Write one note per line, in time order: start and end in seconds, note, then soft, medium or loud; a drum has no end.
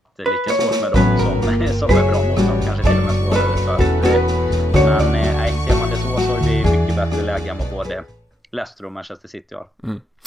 0.26 0.49 B4 medium
0.47 0.95 C#5 medium
0.47 snare soft
0.59 snare soft
0.71 snare medium
0.93 1.16 A1 medium
0.93 1.40 A2 soft
0.93 1.38 F#3 soft
0.93 1.41 A3 medium
0.93 1.38 B3 soft
0.93 1.41 C#4 medium
0.93 1.39 C#4 medium
0.93 1.41 F#4 medium
0.93 1.41 B4 medium
0.93 1.19 B4 medium
0.93 kick medium
0.93 cross-stick medium
0.93 snare soft
1.17 1.40 G#1 medium
1.17 1.89 A#4 medium
1.17 snare soft
1.41 1.86 G1 medium
1.41 1.72 A#3 soft
1.41 1.73 F4 soft
1.41 1.90 F4 medium
1.41 1.89 G4 medium
1.41 1.89 A#4 medium
1.41 snare soft
1.65 kick soft
1.65 snare soft
1.89 2.33 F#1 medium
1.89 2.35 F#3 medium
1.89 2.33 A3 medium
1.89 2.33 E4 soft
1.89 2.83 F#4 medium
1.89 2.37 G#4 medium
1.89 2.33 G#4 medium
1.89 2.56 C#5 medium
1.89 2.37 E5 medium
1.89 kick medium
1.89 cross-stick medium
1.89 snare soft
2.12 snare soft
2.36 2.59 A1 medium
2.36 2.68 G3 soft
2.36 2.84 G3 medium
2.36 2.84 B3 medium
2.36 2.69 C#4 soft
2.36 2.69 F#4 medium
2.36 2.84 C#5 medium
2.36 cross-stick medium
2.36 snare soft
2.60 2.83 G1 medium
2.60 kick soft
2.60 snare soft
2.83 3.06 F#1 medium
2.83 3.77 F#3 medium
2.83 6.61 A3 medium
2.83 3.28 D4 medium
2.83 4.72 F#4 medium
2.83 3.28 A4 medium
2.83 3.34 D5 medium
2.83 3.78 C#6 medium
2.83 kick medium
2.83 snare soft
3.08 3.75 F#1 medium
3.08 snare soft
3.31 3.63 C#4 medium
3.31 3.63 D4 soft
3.31 3.64 A4 medium
3.31 cross-stick medium
3.31 snare soft
3.36 3.83 B4 medium
3.55 kick soft
3.55 snare soft
3.78 4.46 E1 medium
3.78 4.71 E3 soft
3.78 3.99 B3 soft
3.78 3.99 C#4 medium
3.78 4.73 C#4 medium
3.78 3.99 F#4 medium
3.78 4.04 A4 medium
3.78 4.73 B4 medium
3.78 kick medium
3.78 snare soft
4.02 4.70 B3 medium
4.02 4.71 C#4 medium
4.02 4.71 F#4 medium
4.02 4.76 B4 medium
4.02 cross-stick medium
4.02 snare soft
4.27 snare soft
4.50 4.73 E1 medium
4.50 kick soft
4.50 snare soft
4.73 4.96 D2 medium
4.73 5.67 D3 medium
4.73 5.18 A3 medium
4.73 5.18 C#4 medium
4.73 8.04 F#4 medium
4.73 5.18 F#4 medium
4.73 5.00 C#5 medium
4.73 6.62 C#6 medium
4.73 kick medium
4.73 cross-stick medium
4.73 snare soft
4.98 5.66 D2 medium
4.98 8.05 D5 medium
4.98 snare soft
5.22 5.52 A3 medium
5.22 5.53 F#4 medium
5.22 snare soft
5.45 kick soft
5.45 snare soft
5.69 6.37 A1 medium
5.69 6.62 A2 medium
5.69 6.00 A3 medium
5.69 6.00 F#4 medium
5.69 kick medium
5.69 cross-stick medium
5.69 snare soft
5.93 snare soft
6.17 6.63 A3 soft
6.17 6.63 F#4 medium
6.17 cross-stick medium
6.17 snare soft
6.41 6.63 D2 medium
6.41 kick soft
6.41 snare soft
6.63 6.87 E2 medium
6.63 7.57 E3 soft
6.63 7.08 D4 medium
6.63 8.53 G#4 medium
6.63 7.08 G#4 medium
6.63 8.06 D5 medium
6.63 kick medium
6.63 snare soft
6.88 7.56 E2 medium
6.88 snare soft
7.11 7.80 D4 soft
7.11 7.80 G#4 medium
7.11 cross-stick medium
7.11 snare soft
7.36 kick soft
7.36 snare soft
7.59 8.04 B1 medium
7.59 8.05 B2 medium
7.59 kick medium
7.59 snare soft
7.82 8.52 C#4 medium
7.82 8.52 G#4 medium
7.82 8.52 B4 medium
7.82 cross-stick medium
7.82 snare soft
8.05 8.30 A1 medium
8.05 8.54 A3 medium
8.05 8.54 B4 medium
8.05 8.54 C#5 medium
8.05 snare soft
8.31 8.53 A1 medium
8.31 kick soft
8.31 snare soft